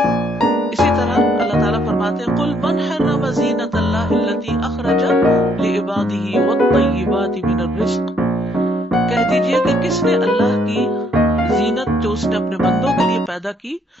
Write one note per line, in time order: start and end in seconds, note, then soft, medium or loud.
0.00 0.61 D5 medium
0.00 0.42 G#5 loud
0.04 0.36 A#1 medium
0.41 0.66 G#3 soft
0.41 0.66 A#3 soft
0.41 0.67 B3 soft
0.41 0.67 D4 medium
0.41 0.79 A#5 medium
0.78 1.10 F1 medium
0.78 1.10 F2 medium
0.78 1.49 D5 medium
0.78 1.13 G#5 medium
1.15 1.41 G#3 soft
1.15 1.41 A#3 soft
1.15 1.41 B3 soft
1.15 1.41 D4 medium
1.15 1.37 F#5 medium
1.39 1.44 F5 medium
1.53 1.84 D#2 medium
1.53 1.84 D#3 medium
1.53 2.23 F#4 medium
1.53 1.87 D#5 medium
1.89 2.14 F#3 soft
1.89 2.15 C#4 soft
1.89 2.15 D#4 soft
2.27 2.58 A#1 medium
2.63 2.88 F#3 soft
2.63 2.88 C#4 soft
2.63 2.88 D#4 medium
2.99 3.31 A#1 medium
2.99 3.31 D3 medium
3.36 3.62 G#3 soft
3.36 3.61 A#3 soft
3.36 3.62 B3 soft
3.36 3.62 D4 medium
3.73 4.05 F1 medium
4.10 4.35 G#3 soft
4.10 4.35 A#3 soft
4.10 4.36 B3 soft
4.10 4.36 D4 medium
4.48 4.79 D#2 medium
4.84 5.10 F#3 soft
4.84 5.08 C#4 soft
4.84 4.87 D#4 soft
4.84 5.10 D#4 medium
4.84 5.08 A#4 medium
4.84 5.09 D#5 medium
4.89 5.09 F#4 medium
5.10 5.22 C#4 medium
5.10 5.22 F#4 medium
5.10 5.22 A#4 medium
5.10 5.21 C#5 medium
5.22 5.54 A#1 medium
5.22 5.46 D#4 medium
5.22 5.46 F#4 medium
5.22 5.46 A#4 medium
5.22 5.46 D#5 medium
5.59 5.84 F#3 soft
5.59 5.84 C#4 soft
5.59 5.84 D#4 medium
5.96 6.27 G#2 medium
6.33 6.58 G#3 soft
6.33 6.58 B3 soft
6.33 6.57 C#4 medium
6.33 6.58 F#4 soft
6.33 6.57 C#5 medium
6.59 6.71 B3 medium
6.59 6.71 F#4 medium
6.59 6.70 G#4 medium
6.59 6.70 B4 medium
6.70 7.01 D#2 medium
6.70 6.87 C#5 medium
6.74 6.87 C#4 medium
7.06 7.31 G#3 soft
7.06 7.32 B3 soft
7.06 7.32 F#4 medium
7.43 7.75 D#2 medium
7.80 8.05 F#3 soft
7.80 8.05 C#4 soft
7.80 8.05 D#4 soft
8.18 8.49 A#1 medium
8.54 8.79 F#3 soft
8.54 8.79 C#4 soft
8.54 8.80 D#4 soft
8.91 9.23 A#1 medium
8.91 9.15 F#5 medium
9.17 9.28 F5 medium
9.28 9.53 F#3 soft
9.28 9.53 C#4 soft
9.28 9.53 D#4 soft
9.28 9.53 D#5 medium
9.53 9.65 C5 medium
9.65 9.96 A#1 medium
9.65 9.89 C#5 medium
9.90 10.02 F4 soft
10.02 10.27 F#3 soft
10.02 10.27 C#4 soft
10.02 10.27 D#4 medium
10.02 10.26 A#4 medium
10.27 10.60 B4 medium
10.39 10.71 G#2 medium
10.39 10.70 G#3 medium
10.76 11.00 G#3 soft
10.76 11.01 B3 soft
10.76 11.01 F#4 soft
11.13 11.44 D#2 medium
11.13 11.37 D#5 medium
11.38 11.49 F5 medium
11.49 11.74 G#3 medium
11.49 11.74 B3 soft
11.49 11.74 F#4 soft
11.49 12.07 F#5 medium
11.87 12.18 D#2 medium
12.23 12.48 F#3 soft
12.23 12.48 C#4 soft
12.23 12.48 D#4 medium
12.59 12.91 A#1 medium
12.59 12.84 F#5 medium
12.86 12.97 G#5 medium
12.97 13.22 F#3 medium
12.97 13.22 C#4 soft
12.97 13.22 D#4 soft
12.97 13.26 A#5 medium